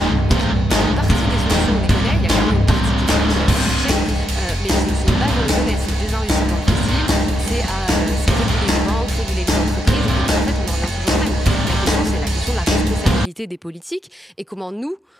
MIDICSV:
0, 0, Header, 1, 4, 480
1, 0, Start_track
1, 0, Key_signature, -3, "minor"
1, 0, Tempo, 398406
1, 375, Time_signature, 4, 2, 24, 8
1, 15968, End_track
2, 0, Start_track
2, 0, Title_t, "Distorted electric guitar"
2, 0, Program_c, 0, 30
2, 0, Note_on_c, 0, 39, 85
2, 0, Note_on_c, 0, 46, 107
2, 0, Note_on_c, 0, 51, 105
2, 124, Note_off_c, 0, 39, 0
2, 127, Note_off_c, 0, 46, 0
2, 130, Note_off_c, 0, 51, 0
2, 131, Note_on_c, 0, 36, 72
2, 133, Note_on_c, 0, 43, 75
2, 324, Note_off_c, 0, 36, 0
2, 325, Note_off_c, 0, 43, 0
2, 365, Note_on_c, 0, 36, 103
2, 368, Note_on_c, 0, 43, 102
2, 376, Note_on_c, 0, 48, 113
2, 593, Note_off_c, 0, 36, 0
2, 599, Note_off_c, 0, 43, 0
2, 607, Note_off_c, 0, 48, 0
2, 607, Note_on_c, 0, 36, 60
2, 613, Note_on_c, 0, 43, 68
2, 801, Note_off_c, 0, 36, 0
2, 804, Note_off_c, 0, 43, 0
2, 839, Note_on_c, 0, 44, 102
2, 843, Note_on_c, 0, 51, 101
2, 849, Note_on_c, 0, 56, 110
2, 1077, Note_off_c, 0, 44, 0
2, 1079, Note_off_c, 0, 51, 0
2, 1082, Note_off_c, 0, 56, 0
2, 1083, Note_on_c, 0, 36, 64
2, 1088, Note_on_c, 0, 43, 75
2, 1278, Note_off_c, 0, 36, 0
2, 1280, Note_off_c, 0, 43, 0
2, 1313, Note_on_c, 0, 36, 109
2, 1314, Note_on_c, 0, 43, 107
2, 1319, Note_on_c, 0, 48, 107
2, 1792, Note_off_c, 0, 36, 0
2, 1792, Note_off_c, 0, 43, 0
2, 1795, Note_off_c, 0, 48, 0
2, 1797, Note_on_c, 0, 39, 90
2, 1805, Note_on_c, 0, 46, 95
2, 1805, Note_on_c, 0, 51, 98
2, 2031, Note_off_c, 0, 39, 0
2, 2036, Note_on_c, 0, 36, 72
2, 2037, Note_off_c, 0, 46, 0
2, 2038, Note_off_c, 0, 51, 0
2, 2042, Note_on_c, 0, 43, 86
2, 2232, Note_off_c, 0, 36, 0
2, 2235, Note_off_c, 0, 43, 0
2, 2277, Note_on_c, 0, 36, 96
2, 2283, Note_on_c, 0, 43, 101
2, 2286, Note_on_c, 0, 48, 115
2, 2505, Note_off_c, 0, 36, 0
2, 2511, Note_off_c, 0, 43, 0
2, 2518, Note_off_c, 0, 48, 0
2, 2519, Note_on_c, 0, 36, 58
2, 2525, Note_on_c, 0, 43, 64
2, 2713, Note_off_c, 0, 36, 0
2, 2716, Note_off_c, 0, 43, 0
2, 2755, Note_on_c, 0, 44, 110
2, 2762, Note_on_c, 0, 51, 105
2, 2767, Note_on_c, 0, 56, 105
2, 2992, Note_off_c, 0, 44, 0
2, 2995, Note_off_c, 0, 51, 0
2, 2998, Note_off_c, 0, 56, 0
2, 3000, Note_on_c, 0, 36, 67
2, 3005, Note_on_c, 0, 43, 72
2, 3193, Note_off_c, 0, 36, 0
2, 3195, Note_off_c, 0, 43, 0
2, 3233, Note_on_c, 0, 36, 103
2, 3239, Note_on_c, 0, 43, 96
2, 3247, Note_on_c, 0, 48, 111
2, 3713, Note_off_c, 0, 36, 0
2, 3713, Note_on_c, 0, 37, 99
2, 3718, Note_off_c, 0, 43, 0
2, 3718, Note_on_c, 0, 44, 81
2, 3722, Note_off_c, 0, 48, 0
2, 3722, Note_on_c, 0, 49, 106
2, 4182, Note_off_c, 0, 37, 0
2, 4186, Note_on_c, 0, 36, 94
2, 4192, Note_off_c, 0, 44, 0
2, 4194, Note_off_c, 0, 49, 0
2, 4198, Note_on_c, 0, 43, 96
2, 4201, Note_on_c, 0, 48, 102
2, 4386, Note_off_c, 0, 36, 0
2, 4392, Note_off_c, 0, 43, 0
2, 4393, Note_off_c, 0, 48, 0
2, 4421, Note_on_c, 0, 36, 81
2, 4428, Note_on_c, 0, 43, 73
2, 4435, Note_on_c, 0, 48, 90
2, 4623, Note_off_c, 0, 36, 0
2, 4627, Note_off_c, 0, 43, 0
2, 4630, Note_off_c, 0, 48, 0
2, 6110, Note_on_c, 0, 36, 92
2, 6115, Note_on_c, 0, 43, 99
2, 6120, Note_on_c, 0, 48, 102
2, 6309, Note_off_c, 0, 36, 0
2, 6311, Note_off_c, 0, 43, 0
2, 6314, Note_off_c, 0, 48, 0
2, 6349, Note_on_c, 0, 36, 87
2, 6352, Note_on_c, 0, 43, 89
2, 6358, Note_on_c, 0, 48, 80
2, 6549, Note_off_c, 0, 36, 0
2, 6550, Note_off_c, 0, 43, 0
2, 6553, Note_off_c, 0, 48, 0
2, 8040, Note_on_c, 0, 36, 94
2, 8047, Note_on_c, 0, 43, 98
2, 8050, Note_on_c, 0, 48, 94
2, 8237, Note_off_c, 0, 36, 0
2, 8240, Note_off_c, 0, 43, 0
2, 8241, Note_off_c, 0, 48, 0
2, 8282, Note_on_c, 0, 36, 89
2, 8291, Note_on_c, 0, 43, 91
2, 8296, Note_on_c, 0, 48, 94
2, 8478, Note_off_c, 0, 36, 0
2, 8483, Note_off_c, 0, 43, 0
2, 8485, Note_off_c, 0, 48, 0
2, 9974, Note_on_c, 0, 36, 101
2, 9978, Note_on_c, 0, 43, 102
2, 9987, Note_on_c, 0, 48, 106
2, 10167, Note_off_c, 0, 36, 0
2, 10169, Note_off_c, 0, 43, 0
2, 10173, Note_off_c, 0, 48, 0
2, 10206, Note_on_c, 0, 36, 82
2, 10212, Note_on_c, 0, 43, 80
2, 10218, Note_on_c, 0, 48, 94
2, 10403, Note_off_c, 0, 36, 0
2, 10406, Note_off_c, 0, 43, 0
2, 10409, Note_off_c, 0, 48, 0
2, 11888, Note_on_c, 0, 36, 91
2, 11895, Note_on_c, 0, 43, 95
2, 11899, Note_on_c, 0, 48, 111
2, 12087, Note_off_c, 0, 36, 0
2, 12090, Note_off_c, 0, 43, 0
2, 12092, Note_off_c, 0, 48, 0
2, 12130, Note_on_c, 0, 36, 80
2, 12134, Note_on_c, 0, 43, 88
2, 12139, Note_on_c, 0, 48, 81
2, 12327, Note_off_c, 0, 36, 0
2, 12330, Note_off_c, 0, 43, 0
2, 12332, Note_off_c, 0, 48, 0
2, 13815, Note_on_c, 0, 36, 94
2, 13820, Note_on_c, 0, 43, 108
2, 13824, Note_on_c, 0, 48, 96
2, 14011, Note_off_c, 0, 36, 0
2, 14014, Note_off_c, 0, 43, 0
2, 14016, Note_off_c, 0, 48, 0
2, 14053, Note_on_c, 0, 36, 77
2, 14057, Note_on_c, 0, 43, 82
2, 14064, Note_on_c, 0, 48, 87
2, 14250, Note_off_c, 0, 36, 0
2, 14252, Note_off_c, 0, 43, 0
2, 14255, Note_off_c, 0, 48, 0
2, 15736, Note_on_c, 0, 36, 106
2, 15743, Note_on_c, 0, 43, 98
2, 15748, Note_on_c, 0, 48, 92
2, 15931, Note_off_c, 0, 36, 0
2, 15935, Note_off_c, 0, 43, 0
2, 15937, Note_off_c, 0, 48, 0
2, 15968, End_track
3, 0, Start_track
3, 0, Title_t, "Fingered electric bass"
3, 0, Program_c, 1, 33
3, 129, Note_on_c, 1, 24, 81
3, 354, Note_off_c, 1, 24, 0
3, 375, Note_on_c, 1, 24, 97
3, 596, Note_off_c, 1, 24, 0
3, 602, Note_on_c, 1, 24, 72
3, 829, Note_off_c, 1, 24, 0
3, 848, Note_on_c, 1, 32, 98
3, 1072, Note_off_c, 1, 32, 0
3, 1082, Note_on_c, 1, 24, 91
3, 1308, Note_off_c, 1, 24, 0
3, 1323, Note_on_c, 1, 24, 95
3, 1770, Note_off_c, 1, 24, 0
3, 1798, Note_on_c, 1, 27, 101
3, 2024, Note_off_c, 1, 27, 0
3, 2035, Note_on_c, 1, 24, 81
3, 2263, Note_off_c, 1, 24, 0
3, 2284, Note_on_c, 1, 24, 100
3, 2507, Note_off_c, 1, 24, 0
3, 2521, Note_on_c, 1, 24, 76
3, 2745, Note_off_c, 1, 24, 0
3, 2759, Note_on_c, 1, 32, 97
3, 2984, Note_off_c, 1, 32, 0
3, 3000, Note_on_c, 1, 24, 81
3, 3224, Note_off_c, 1, 24, 0
3, 3235, Note_on_c, 1, 24, 87
3, 3684, Note_off_c, 1, 24, 0
3, 3714, Note_on_c, 1, 25, 95
3, 4163, Note_off_c, 1, 25, 0
3, 4199, Note_on_c, 1, 24, 93
3, 4374, Note_off_c, 1, 24, 0
3, 4427, Note_on_c, 1, 24, 78
3, 4607, Note_off_c, 1, 24, 0
3, 4668, Note_on_c, 1, 24, 88
3, 4848, Note_off_c, 1, 24, 0
3, 4911, Note_on_c, 1, 24, 88
3, 5090, Note_off_c, 1, 24, 0
3, 5156, Note_on_c, 1, 24, 90
3, 5333, Note_off_c, 1, 24, 0
3, 5406, Note_on_c, 1, 29, 97
3, 5580, Note_off_c, 1, 29, 0
3, 5646, Note_on_c, 1, 24, 83
3, 5820, Note_off_c, 1, 24, 0
3, 5886, Note_on_c, 1, 24, 81
3, 6060, Note_off_c, 1, 24, 0
3, 6119, Note_on_c, 1, 24, 98
3, 6296, Note_off_c, 1, 24, 0
3, 6367, Note_on_c, 1, 24, 86
3, 6541, Note_off_c, 1, 24, 0
3, 6606, Note_on_c, 1, 24, 87
3, 6781, Note_off_c, 1, 24, 0
3, 6847, Note_on_c, 1, 24, 90
3, 7022, Note_off_c, 1, 24, 0
3, 7087, Note_on_c, 1, 24, 84
3, 7262, Note_off_c, 1, 24, 0
3, 7321, Note_on_c, 1, 24, 96
3, 7498, Note_off_c, 1, 24, 0
3, 7563, Note_on_c, 1, 24, 83
3, 7915, Note_off_c, 1, 24, 0
3, 8049, Note_on_c, 1, 24, 102
3, 8224, Note_off_c, 1, 24, 0
3, 8294, Note_on_c, 1, 24, 77
3, 8467, Note_off_c, 1, 24, 0
3, 8537, Note_on_c, 1, 24, 93
3, 8710, Note_off_c, 1, 24, 0
3, 8774, Note_on_c, 1, 24, 89
3, 8949, Note_off_c, 1, 24, 0
3, 9022, Note_on_c, 1, 24, 94
3, 9194, Note_off_c, 1, 24, 0
3, 9257, Note_on_c, 1, 29, 98
3, 9431, Note_off_c, 1, 29, 0
3, 9493, Note_on_c, 1, 24, 89
3, 9668, Note_off_c, 1, 24, 0
3, 9737, Note_on_c, 1, 24, 83
3, 9911, Note_off_c, 1, 24, 0
3, 9969, Note_on_c, 1, 24, 101
3, 10147, Note_off_c, 1, 24, 0
3, 10212, Note_on_c, 1, 24, 81
3, 10389, Note_off_c, 1, 24, 0
3, 10454, Note_on_c, 1, 24, 94
3, 10630, Note_off_c, 1, 24, 0
3, 10700, Note_on_c, 1, 24, 87
3, 10874, Note_off_c, 1, 24, 0
3, 10937, Note_on_c, 1, 24, 88
3, 11113, Note_off_c, 1, 24, 0
3, 11180, Note_on_c, 1, 24, 89
3, 11354, Note_off_c, 1, 24, 0
3, 11421, Note_on_c, 1, 24, 96
3, 11771, Note_off_c, 1, 24, 0
3, 11900, Note_on_c, 1, 24, 93
3, 12075, Note_off_c, 1, 24, 0
3, 12141, Note_on_c, 1, 24, 88
3, 12316, Note_off_c, 1, 24, 0
3, 12388, Note_on_c, 1, 24, 91
3, 12560, Note_off_c, 1, 24, 0
3, 12626, Note_on_c, 1, 24, 84
3, 12800, Note_off_c, 1, 24, 0
3, 12871, Note_on_c, 1, 24, 97
3, 13042, Note_off_c, 1, 24, 0
3, 13104, Note_on_c, 1, 29, 97
3, 13279, Note_off_c, 1, 29, 0
3, 13347, Note_on_c, 1, 24, 93
3, 13520, Note_off_c, 1, 24, 0
3, 13594, Note_on_c, 1, 24, 81
3, 13765, Note_off_c, 1, 24, 0
3, 13816, Note_on_c, 1, 24, 98
3, 13994, Note_off_c, 1, 24, 0
3, 14064, Note_on_c, 1, 24, 84
3, 14238, Note_off_c, 1, 24, 0
3, 14297, Note_on_c, 1, 24, 98
3, 14474, Note_off_c, 1, 24, 0
3, 14537, Note_on_c, 1, 24, 92
3, 14714, Note_off_c, 1, 24, 0
3, 14776, Note_on_c, 1, 24, 86
3, 14953, Note_off_c, 1, 24, 0
3, 15020, Note_on_c, 1, 24, 101
3, 15196, Note_off_c, 1, 24, 0
3, 15261, Note_on_c, 1, 24, 96
3, 15612, Note_off_c, 1, 24, 0
3, 15739, Note_on_c, 1, 24, 93
3, 15915, Note_off_c, 1, 24, 0
3, 15968, End_track
4, 0, Start_track
4, 0, Title_t, "Drums"
4, 373, Note_on_c, 9, 36, 113
4, 378, Note_on_c, 9, 49, 62
4, 493, Note_off_c, 9, 36, 0
4, 498, Note_off_c, 9, 49, 0
4, 848, Note_on_c, 9, 49, 74
4, 861, Note_on_c, 9, 38, 126
4, 968, Note_off_c, 9, 49, 0
4, 981, Note_off_c, 9, 38, 0
4, 1223, Note_on_c, 9, 38, 33
4, 1324, Note_on_c, 9, 36, 109
4, 1327, Note_on_c, 9, 49, 64
4, 1344, Note_off_c, 9, 38, 0
4, 1445, Note_off_c, 9, 36, 0
4, 1447, Note_off_c, 9, 49, 0
4, 1801, Note_on_c, 9, 49, 71
4, 1814, Note_on_c, 9, 38, 110
4, 1922, Note_off_c, 9, 49, 0
4, 1935, Note_off_c, 9, 38, 0
4, 2280, Note_on_c, 9, 36, 110
4, 2280, Note_on_c, 9, 49, 64
4, 2400, Note_off_c, 9, 36, 0
4, 2400, Note_off_c, 9, 49, 0
4, 2754, Note_on_c, 9, 49, 69
4, 2768, Note_on_c, 9, 38, 124
4, 2875, Note_off_c, 9, 49, 0
4, 2888, Note_off_c, 9, 38, 0
4, 3229, Note_on_c, 9, 49, 63
4, 3235, Note_on_c, 9, 36, 118
4, 3349, Note_off_c, 9, 49, 0
4, 3355, Note_off_c, 9, 36, 0
4, 3706, Note_on_c, 9, 49, 63
4, 3720, Note_on_c, 9, 38, 125
4, 3827, Note_off_c, 9, 49, 0
4, 3840, Note_off_c, 9, 38, 0
4, 3962, Note_on_c, 9, 38, 69
4, 4082, Note_off_c, 9, 38, 0
4, 4195, Note_on_c, 9, 36, 112
4, 4197, Note_on_c, 9, 49, 82
4, 4197, Note_on_c, 9, 57, 121
4, 4316, Note_off_c, 9, 36, 0
4, 4318, Note_off_c, 9, 49, 0
4, 4318, Note_off_c, 9, 57, 0
4, 4443, Note_on_c, 9, 49, 61
4, 4564, Note_off_c, 9, 49, 0
4, 4676, Note_on_c, 9, 49, 90
4, 4690, Note_on_c, 9, 38, 111
4, 4797, Note_off_c, 9, 49, 0
4, 4810, Note_off_c, 9, 38, 0
4, 4921, Note_on_c, 9, 49, 60
4, 5041, Note_off_c, 9, 49, 0
4, 5161, Note_on_c, 9, 49, 91
4, 5282, Note_off_c, 9, 49, 0
4, 5404, Note_on_c, 9, 49, 71
4, 5525, Note_off_c, 9, 49, 0
4, 5644, Note_on_c, 9, 49, 87
4, 5657, Note_on_c, 9, 38, 118
4, 5764, Note_off_c, 9, 49, 0
4, 5777, Note_off_c, 9, 38, 0
4, 5884, Note_on_c, 9, 49, 60
4, 6004, Note_off_c, 9, 49, 0
4, 6119, Note_on_c, 9, 36, 114
4, 6124, Note_on_c, 9, 49, 74
4, 6239, Note_off_c, 9, 36, 0
4, 6244, Note_off_c, 9, 49, 0
4, 6358, Note_on_c, 9, 49, 64
4, 6478, Note_off_c, 9, 49, 0
4, 6601, Note_on_c, 9, 49, 86
4, 6614, Note_on_c, 9, 38, 107
4, 6722, Note_off_c, 9, 49, 0
4, 6735, Note_off_c, 9, 38, 0
4, 6847, Note_on_c, 9, 49, 59
4, 6968, Note_off_c, 9, 49, 0
4, 6978, Note_on_c, 9, 38, 32
4, 7087, Note_on_c, 9, 49, 75
4, 7099, Note_off_c, 9, 38, 0
4, 7207, Note_off_c, 9, 49, 0
4, 7332, Note_on_c, 9, 49, 62
4, 7452, Note_off_c, 9, 49, 0
4, 7572, Note_on_c, 9, 49, 82
4, 7585, Note_on_c, 9, 38, 107
4, 7693, Note_off_c, 9, 49, 0
4, 7706, Note_off_c, 9, 38, 0
4, 7814, Note_on_c, 9, 49, 59
4, 7934, Note_off_c, 9, 49, 0
4, 8049, Note_on_c, 9, 36, 109
4, 8056, Note_on_c, 9, 49, 77
4, 8169, Note_off_c, 9, 36, 0
4, 8177, Note_off_c, 9, 49, 0
4, 8292, Note_on_c, 9, 49, 57
4, 8413, Note_off_c, 9, 49, 0
4, 8528, Note_on_c, 9, 49, 91
4, 8542, Note_on_c, 9, 38, 122
4, 8649, Note_off_c, 9, 49, 0
4, 8662, Note_off_c, 9, 38, 0
4, 8773, Note_on_c, 9, 49, 65
4, 8893, Note_off_c, 9, 49, 0
4, 8900, Note_on_c, 9, 38, 35
4, 9004, Note_on_c, 9, 49, 87
4, 9020, Note_off_c, 9, 38, 0
4, 9124, Note_off_c, 9, 49, 0
4, 9251, Note_on_c, 9, 49, 64
4, 9372, Note_off_c, 9, 49, 0
4, 9489, Note_on_c, 9, 49, 87
4, 9503, Note_on_c, 9, 38, 116
4, 9610, Note_off_c, 9, 49, 0
4, 9623, Note_off_c, 9, 38, 0
4, 9727, Note_on_c, 9, 49, 70
4, 9848, Note_off_c, 9, 49, 0
4, 9972, Note_on_c, 9, 49, 94
4, 9973, Note_on_c, 9, 36, 116
4, 10093, Note_off_c, 9, 36, 0
4, 10093, Note_off_c, 9, 49, 0
4, 10214, Note_on_c, 9, 49, 62
4, 10334, Note_off_c, 9, 49, 0
4, 10453, Note_on_c, 9, 49, 84
4, 10467, Note_on_c, 9, 38, 118
4, 10574, Note_off_c, 9, 49, 0
4, 10587, Note_off_c, 9, 38, 0
4, 10701, Note_on_c, 9, 49, 53
4, 10821, Note_off_c, 9, 49, 0
4, 10942, Note_on_c, 9, 49, 77
4, 11063, Note_off_c, 9, 49, 0
4, 11178, Note_on_c, 9, 49, 62
4, 11299, Note_off_c, 9, 49, 0
4, 11410, Note_on_c, 9, 49, 88
4, 11424, Note_on_c, 9, 38, 110
4, 11531, Note_off_c, 9, 49, 0
4, 11544, Note_off_c, 9, 38, 0
4, 11656, Note_on_c, 9, 49, 59
4, 11776, Note_off_c, 9, 49, 0
4, 11897, Note_on_c, 9, 49, 72
4, 11898, Note_on_c, 9, 36, 118
4, 12017, Note_off_c, 9, 49, 0
4, 12018, Note_off_c, 9, 36, 0
4, 12142, Note_on_c, 9, 49, 59
4, 12263, Note_off_c, 9, 49, 0
4, 12382, Note_on_c, 9, 49, 89
4, 12395, Note_on_c, 9, 38, 127
4, 12503, Note_off_c, 9, 49, 0
4, 12516, Note_off_c, 9, 38, 0
4, 12622, Note_on_c, 9, 49, 58
4, 12742, Note_off_c, 9, 49, 0
4, 12859, Note_on_c, 9, 49, 88
4, 12980, Note_off_c, 9, 49, 0
4, 13100, Note_on_c, 9, 49, 68
4, 13221, Note_off_c, 9, 49, 0
4, 13333, Note_on_c, 9, 49, 92
4, 13346, Note_on_c, 9, 38, 127
4, 13454, Note_off_c, 9, 49, 0
4, 13467, Note_off_c, 9, 38, 0
4, 13569, Note_on_c, 9, 49, 71
4, 13690, Note_off_c, 9, 49, 0
4, 13801, Note_on_c, 9, 49, 87
4, 13813, Note_on_c, 9, 36, 111
4, 13922, Note_off_c, 9, 49, 0
4, 13934, Note_off_c, 9, 36, 0
4, 14055, Note_on_c, 9, 49, 67
4, 14176, Note_off_c, 9, 49, 0
4, 14290, Note_on_c, 9, 49, 93
4, 14303, Note_on_c, 9, 38, 124
4, 14411, Note_off_c, 9, 49, 0
4, 14424, Note_off_c, 9, 38, 0
4, 14539, Note_on_c, 9, 49, 61
4, 14660, Note_off_c, 9, 49, 0
4, 14778, Note_on_c, 9, 49, 87
4, 14899, Note_off_c, 9, 49, 0
4, 15019, Note_on_c, 9, 49, 71
4, 15140, Note_off_c, 9, 49, 0
4, 15254, Note_on_c, 9, 49, 81
4, 15267, Note_on_c, 9, 38, 123
4, 15374, Note_off_c, 9, 49, 0
4, 15387, Note_off_c, 9, 38, 0
4, 15500, Note_on_c, 9, 49, 70
4, 15621, Note_off_c, 9, 49, 0
4, 15739, Note_on_c, 9, 36, 117
4, 15743, Note_on_c, 9, 49, 82
4, 15859, Note_off_c, 9, 36, 0
4, 15863, Note_off_c, 9, 49, 0
4, 15968, End_track
0, 0, End_of_file